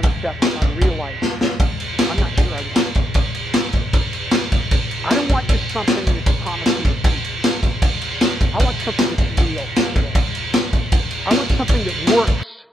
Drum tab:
CC |x-x-x---|xxxxxxxx|xxxxxxxx|xxxxxxxx|
SD |--o---oo|--o---o-|--o---o-|--o---o-|
BD |o--oo---|o--oo--o|o--oo--o|o--oo--o|

CC |xxxxxxxx|xxxxxxxx|xxxxxxxx|xxxxxxxx|
SD |--o---o-|--o---o-|--o---o-|--o---o-|
BD |o--oo--o|o--oo--o|o--oo--o|o--oo--o|